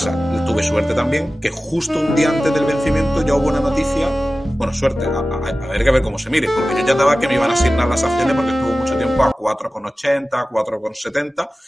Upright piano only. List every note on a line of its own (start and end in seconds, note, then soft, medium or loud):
0.00 1.26 G#3 soft
0.00 1.28 D4 soft
0.00 1.29 E4 soft
0.00 1.30 G#4 soft
0.00 1.31 B4 medium
2.07 4.46 C#3 soft
2.07 4.45 A3 soft
2.07 4.46 E4 soft
2.07 2.61 G#4 soft
2.07 4.47 B4 medium
2.61 4.45 D#4 soft
2.61 4.46 G#4 soft
2.61 4.46 A4 soft
4.96 6.01 A#3 medium
4.96 6.03 D4 soft
5.02 6.04 E4 soft
5.02 6.05 G4 medium
5.07 6.07 A#4 medium
6.56 7.58 A3 medium
6.56 7.60 C#4 soft
6.56 7.61 F4 medium
6.56 7.61 G4 soft
6.61 7.62 C5 medium
7.59 9.32 A3 soft
7.59 9.32 C4 soft
7.59 8.89 D4 soft
7.59 9.32 F4 soft
7.64 9.32 C5 medium
8.90 9.32 D4 medium
8.90 9.32 A4 medium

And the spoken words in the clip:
pasa? Tuve suerte también que justo un día antes del vencimiento ya hubo una noticia. Bueno, suerte, a, a- a ver que ver cómo se mire, porque yo ya daba que me iban a asignar las acciones porque estuvo mucho tiempo a 4,80, 4,70